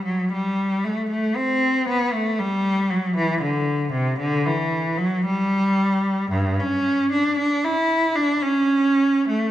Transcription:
cello
0.05 F#3
0.33 G3
0.84 A3
1.10 A3
1.35 C4
1.89 B3
2.13 A3
2.39 G3
2.90 F#3
3.17 E3
3.42 D3
3.93 C3
4.19 D3
4.46 E3
4.97 F#3
5.25 G3
6.31 G2
6.60 C#4
7.12 D4
7.39 D4
7.64 E4
8.16 D4
8.42 C#4
9.28 A3

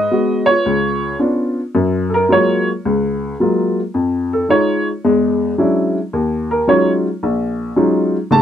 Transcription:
upright piano
Already playing: B4 D#5
0.11 G#3 B3 F#4
0.46 F4 C#5
0.66 C#2
1.19 B3 C#4 D4 F4
1.75 F#2
2.09 A4
2.14 A#4
2.29 F#3 G#3 A#3 F4 C#5
2.85 C#2
3.40 F#3 G#3 A#3 F4
3.94 F2
4.33 A4
4.49 G#3 D#4 F4 C#5
5.04 E2 G#3
5.58 F#3 G#3 C#4 D4 E4
6.13 D#2
6.51 A#4
6.67 F#3 G#3 C#4 D#4 F4 C#5
7.23 A#1
7.76 F#3 G#3 C#4 D#4 F4
8.31 A1 C#3 A5

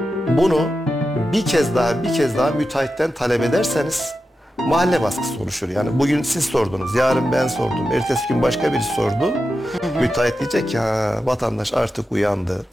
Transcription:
grand piano
0.12 G3 G4 A#4
0.27 E3 E4 E5
0.56 E3 E4 E5
0.86 D3 D4 D5
1.01 D3 D4 D5
1.16 F3 F4 A4
1.46 D3 D4 D5
1.60 F3 F4 G4
1.75 F3 F4 G4
2.05 E3 E4 E5
2.20 E5
2.34 C3 A#3 E4 D5
2.50 C5
2.79 E5
3.38 C3 A#3 E4 E5
3.54 D5
3.70 C5
3.99 E5
4.58 C3 A#3 E4 A#5
4.73 A5
4.89 G5
5.17 C3 A#3 E4 A#5
5.77 C3 A#3 E4
6.81 D6
6.96 C6
7.10 F3 A3 D#4 A#5
7.26 A5
7.40 F#5
7.56 G5
7.70 F3 A3 D#4 A#5
7.86 A5
8.00 G5
8.16 G#5
8.30 F3 G#3 D#4 C5
8.45 D#5
8.60 G5
8.75 G#5
8.90 G5
9.05 F5
9.20 D#5
9.34 C3 A#3 E4 E5
9.49 G4
9.64 A#4
9.80 D5
9.95 E5
10.10 D5
10.25 C5
10.40 B4
10.53 E3 G3 D4

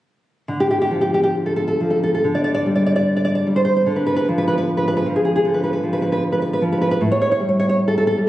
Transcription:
nylon-string guitar
0.48 D3
0.60 G4
0.71 G4
0.82 G4
0.91 F3
1.01 G4
1.14 G4
1.23 G4
1.46 A4
1.56 A4
1.68 A4
1.80 F3
1.91 A4
2.03 A4
2.15 A4
2.24 D3
2.35 D5
2.44 D5
2.55 D5
2.66 G3
2.76 D5
2.86 D5
2.96 D5
3.17 D5
3.25 D5
3.35 D5
3.47 G3
3.56 C5
3.65 C5
3.77 C5
3.86 D3
3.96 B4
4.07 B4
4.16 B4
4.29 F3
4.38 B4
4.48 B4
4.58 B4
4.77 B4
4.88 B4
4.97 B4
5.06 F3
5.16 G#4
5.25 G#4
5.36 G#4
5.45 D3
5.54 B4
5.64 B4
5.73 B4
5.83 F3
5.93 B4
6.02 B4
6.12 B4
6.32 B4
6.42 B4
6.53 B4
6.62 F3
6.72 B4
6.82 B4
6.91 B4
7.01 A2
7.12 C#5
7.22 C#5
7.32 C#5
7.40 G3
7.49 C#5
7.60 C#5
7.69 C#5
7.88 A4
7.98 A4
8.07 A4
8.18 G3

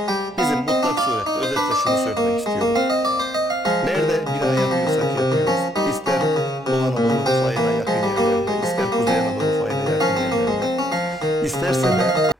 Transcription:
harpsichord
0.08 G3 G5
0.38 B3 F5
0.68 C4 D#5
0.83 D4
0.97 F4 D5
1.26 D#4
1.43 C5
1.56 D4 B4
1.71 D5
1.87 C4 D#5
2.17 A#3
2.46 G#3
2.61 A#3
2.76 C4 F5
2.90 D#5
3.05 D5
3.20 C5
3.35 D#5
3.50 F5
3.65 F3 G#3 F5
3.95 D#3
4.27 C#3
4.42 C3
4.57 G3 C4
4.71 F3
4.87 D#3
5.01 C#3
5.18 C3
5.32 D#3
5.47 F3 C#4
5.76 G3 D#4
6.06 F3 C#4
6.21 D#3
6.36 C#3
6.66 C3
6.97 A#2
7.10 C#3
7.26 C3 C4 G5
7.56 E3 A#3
7.87 F3 G#3
8.03 G3
8.17 G3 A#3
8.47 G#3
8.63 F3
8.78 G3
8.92 A#3
9.07 F3 C4 G#5
9.40 D#3
9.70 C#3
9.87 D#3
10.00 F3 C#4 F5
10.17 C4
10.32 A#3
10.47 G#3
10.62 C4
10.79 C#4
10.92 F3 F5
11.22 D#3
11.54 C#3
11.68 C3
11.83 F#3 D#5
11.92 F5
11.99 F3 D#5
12.09 F5
12.15 D#3 D#5
12.24 F5
12.29 C#3

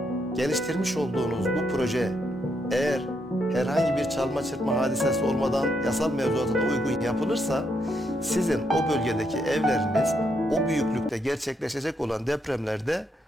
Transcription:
grand piano
Already playing: E2 B2 F#3 B3 F#4 C#5 D5 E5
0.10 B3
0.32 F#4
0.52 B3 B4
0.74 F#3
0.96 B3
1.14 E2 A4
1.38 F#3
1.45 B4
1.58 F#4
1.79 B3
2.01 F#3
2.22 B3
2.43 B2
2.64 B3
2.87 F#4
3.08 B3
3.31 F#3
3.41 A4
3.54 B3
3.77 E2 E5
3.99 C#4
4.19 F#4
4.41 C#4
4.60 A3
4.70 D5
4.81 C#4
5.00 E2 C#5
5.22 A3
5.43 F#4
5.63 C#4 B4
5.85 A3
6.04 C#4
6.24 E2 A4
6.46 A3
6.55 B4
6.66 F#4
6.87 C#4
7.09 A3
7.28 C#4
7.48 E2
7.68 A3
7.88 F#4
8.08 C#4
8.30 A3
8.51 C#4
8.70 E2 G5
8.93 D4
9.13 E4
9.34 D4
9.55 A3
9.64 F#5
9.75 D4
9.95 E2 E5
10.18 A3
10.38 E4
10.57 D4 D5
10.80 A3
11.05 D4

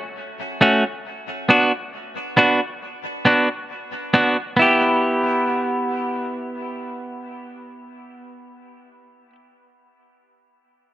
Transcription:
clean electric guitar
0.61 A3 C#4 F#4
1.49 B3 D4 F#4
2.37 B3 D4 F#4
3.25 B3 D4 F#4
4.14 B3 D4 F#4
4.57 B3 E4
4.62 G4

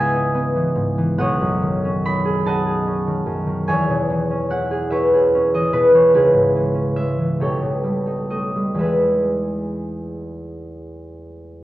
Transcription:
harp
Already playing: C#2 G#2 E3 B3 D#4 E4 G#4 B4 D#5 E5 F#5 G#5
0.15 D#4
0.34 B3
0.56 E3
0.75 G#2
0.98 E3
1.18 B1 C#5 D#5 F#5
1.41 F#2
1.62 D#3
1.84 C#4
2.05 D#4 B5
2.25 G#4
2.46 D#4 D#5 F#5 A5
2.66 G#4
2.87 C#4
3.07 D#3
3.26 F#2
3.47 D#3
3.68 E2 C#5 E5 G#5
3.89 B2
4.10 E3
4.31 C#4
4.50 E4 F#5
4.71 G#4
4.90 E4 B4 C#5 E5
5.14 G#4
5.35 C#4
5.54 E3 D#5
5.73 B2 B4
5.94 E3 C#5
6.14 C#2 E4 G#4 B4
6.33 G#2
6.55 E3
6.74 C#4
6.96 G#3 E5
7.19 E3
7.40 B1 G4 A4 C#5
7.61 B2
7.84 G3
8.06 D#4
8.30 A3 D#5
8.56 G3
8.75 E2 E3 G#3
8.79 D#4 G#4 B4 E5

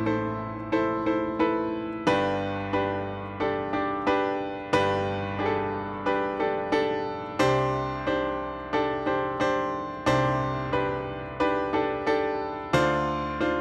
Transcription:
grand piano
Already playing: A1 A2 E4 A4 B4 C5 D5
0.06 E4 A4 C5
0.72 E4 A4 C5
1.06 E4 A4 C5
1.39 E4 A4 B4
2.07 G1 G2 D4 G4 B4
2.73 D4 G4 B4
3.40 D4 G4 A4
3.73 D4 G4 D5
4.07 D4 G4 B4
4.73 G1 G2 D4 G4 B4
5.39 D4 G4 G#4
5.46 A4
6.06 D4 G4 B4
6.40 D4 G4 A4
6.72 D4 G4 A4
7.39 C2 C3 D4 G4 C5
8.07 D4 G4 C5
8.73 D4 G4 A4
9.06 D4 G4 C5
9.40 D4 G4 C5
10.06 C2 C3 D4 G4 C5
10.72 D4 G4 B4
11.40 D4 G4 B4
11.73 D4 G4 A4
12.06 D4 G4 A4
12.73 D2 D3 D4 F4 C5
13.41 D4 F4 C5

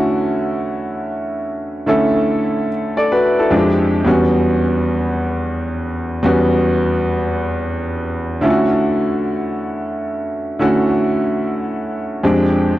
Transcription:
grand piano
Already playing: D3 A3 C#4 E4 F#4
1.86 D3 A3 C#4 E4 A4
2.97 A4 D5
3.12 F#4 B4
3.39 E4 A4
3.50 F2 G#3 C4 D4 F4
3.58 G4
4.05 E2 G3 B3 C#4 F#4
6.23 E2 G3 B3 C#4 F#4
8.41 D3 A3 C#4 E4 F4
8.50 F#4
10.59 D3 A3 C#4 E4 F#4
12.24 F2 G#3 C4 D4 G4

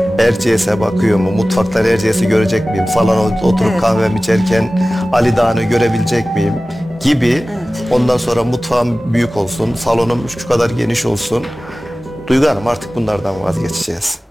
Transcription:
nylon-string guitar
0.06 G2
0.18 B4
0.28 B4
0.39 B4
0.50 F#3
0.61 B4
0.70 B4
0.80 B4
0.91 F#3
1.00 B4
1.10 B4
1.19 B4
1.31 F#3
1.42 B4
1.51 B4
1.61 B4
1.71 F#3
1.81 B4
1.92 B4
2.03 B4
2.14 F#3
2.25 D5
2.34 D5
2.45 D5
2.58 D#3
2.67 F#5
2.78 F#5
2.88 F#5
2.98 F#3
3.07 F#5
3.20 F#5
3.31 F#5
3.42 F#3
3.53 B5
3.64 B5
3.74 B5
3.86 F#3
3.95 A5
4.05 A5
4.16 A5
4.28 F#3
4.40 A5
4.50 A5
4.60 A5
4.71 F#3
4.81 A5
4.91 A5
5.02 A5
5.14 E2
5.22 G5
5.33 G5
5.42 G5
5.54 E3
5.65 G5
5.75 G5
5.86 G5
5.98 E3
6.06 G5
6.16 G5
6.26 G5
6.35 E3
6.45 E5
6.56 E5
6.69 E5
6.78 E3
6.90 E5
7.01 E5
7.10 E5
7.22 E3
7.33 E5
7.42 E5
7.55 E5
7.66 A2
7.79 A4
7.91 A4
8.02 A4
8.13 E3
8.23 B4
8.36 B4
8.46 B4
8.59 E3
8.70 C5
8.81 C5
8.92 C5
9.04 E3
9.14 D5
9.27 D5
9.39 D5
9.50 E3
9.62 E5
9.75 E5
9.86 E5
10.00 E3
10.11 C5
10.25 C5
10.37 C5
10.51 B2
10.61 B4
10.74 B4
10.85 B4
10.97 D#3
11.09 B4
11.21 B4
11.35 B4
11.46 D#3
11.57 B4
11.69 B4
11.83 B4
11.94 D#3
12.06 B4
12.19 B4
12.31 B4
12.43 D#3
12.57 B4
12.69 B4
12.82 B4
12.97 D#3
13.09 B4
13.22 B4
13.34 B4
13.46 E3
13.57 B4
13.70 B4

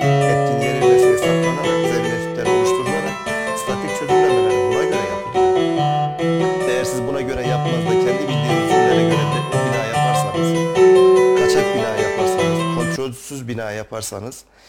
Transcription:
harpsichord
0.01 C#3 E5
0.21 D5
0.61 C#5
0.81 F#3 B4
1.02 D5
1.22 E3 C#5
1.43 B4
1.64 E3 A4
1.84 G4
2.04 A4
2.45 F#3 B4
2.66 C5
2.86 G3 D5
3.06 E5
3.26 A3 D5
3.47 C5
3.67 G3
3.88 B4
4.09 F#3 A4
4.29 C5
4.50 B4
4.71 A4
4.92 G3 B4
5.34 F#3
5.56 E3
5.76 D3
6.19 E3
6.40 F#3
6.61 D5
7.44 D3
7.65 E3
7.86 F#3
8.07 G3
8.28 D3
8.49 E3 G4
8.70 F#3 A4
8.90 E3
9.11 D3 B4
9.32 C5
9.52 C3 D5
9.72 E5
9.93 D3 D5
10.14 C5
10.34 E3
10.55 B4
10.75 F#3 A4
10.95 C5
11.16 B4
11.37 A4
11.57 G3 G4
11.78 A3
11.97 G3 A4
12.18 F#3
12.38 E3 B4
12.59 C5
12.80 D5

